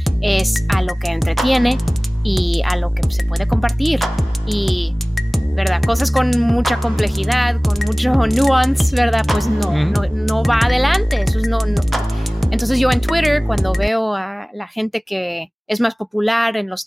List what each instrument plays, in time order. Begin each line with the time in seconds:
0.06 detuned saw bass A1, kick, closed hi-hat
0.39 closed hi-hat
0.56 closed hi-hat, claves
0.72 kick, closed hi-hat
0.89 cabasa, claves
1.05 closed hi-hat
1.22 kick, closed hi-hat
1.38 clap, closed hi-hat
1.55 closed hi-hat
1.71 closed hi-hat
1.80 closed hi-hat
1.88 kick, closed hi-hat
1.96 closed hi-hat
2.04 closed hi-hat
2.37 kick, closed hi-hat
2.54 closed hi-hat
2.70 closed hi-hat
3.03 kick, closed hi-hat
3.20 closed hi-hat, claves
3.36 closed hi-hat
3.53 kick
3.69 closed hi-hat
3.86 closed hi-hat
4.02 clap, closed hi-hat
4.19 kick, closed hi-hat
4.35 closed hi-hat
4.52 closed hi-hat
4.68 kick, closed hi-hat
5.01 closed hi-hat
5.17 closed hi-hat, claves
5.34 detuned saw bass D2, kick, closed hi-hat
5.67 closed hi-hat
5.83 kick, closed hi-hat, claves
6.00 closed hi-hat
6.16 cabasa, claves
6.33 closed hi-hat
6.49 kick
6.66 clap, closed hi-hat
6.82 closed hi-hat
6.99 kick, closed hi-hat
7.07 closed hi-hat
7.15 closed hi-hat
7.24 closed hi-hat
7.32 closed hi-hat
7.65 kick, closed hi-hat
7.70 closed hi-hat
7.76 closed hi-hat
7.81 closed hi-hat, claves
7.87 closed hi-hat
7.92 closed hi-hat
7.98 closed hi-hat
8.14 kick
8.31 closed hi-hat
8.33 closed hi-hat
8.36 closed hi-hat
8.39 closed hi-hat
8.42 closed hi-hat
8.44 closed hi-hat, claves
8.64 closed hi-hat
8.80 kick, claves
8.97 closed hi-hat
9.13 closed hi-hat
9.19 closed hi-hat
9.24 closed hi-hat
9.30 kick, clap, closed hi-hat
9.35 closed hi-hat
9.41 closed hi-hat
9.63 closed hi-hat
9.96 kick, closed hi-hat
10.28 closed hi-hat, cabasa
10.45 kick, closed hi-hat, claves
10.53 claves
10.61 detuned saw bass A1, kick, closed hi-hat, claves
10.70 claves
10.94 closed hi-hat
11.11 closed hi-hat, claves
11.16 claves
11.22 claves
11.27 kick, closed hi-hat, claves
11.33 claves
11.38 claves
11.44 cabasa, claves
11.60 closed hi-hat
11.77 kick, closed hi-hat
11.82 closed hi-hat
11.88 closed hi-hat
11.93 clap, closed hi-hat
11.99 closed hi-hat
12.04 closed hi-hat
12.10 closed hi-hat
12.26 closed hi-hat
12.43 kick, closed hi-hat
12.59 closed hi-hat
12.92 kick, closed hi-hat
13.09 closed hi-hat, percussion blips, claves
13.25 closed hi-hat
13.58 kick, closed hi-hat
13.75 closed hi-hat, claves
13.83 claves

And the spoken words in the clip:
es a lo que entretiene y a lo que se puede compartir. Y, ¿verdad? Cosas con mucha complejidad, con mucho nuance, ¿verdad? Pues no, no, no va adelante. Eso es no, no. Entonces yo en Twitter, cuando veo a la gente que es más popular en los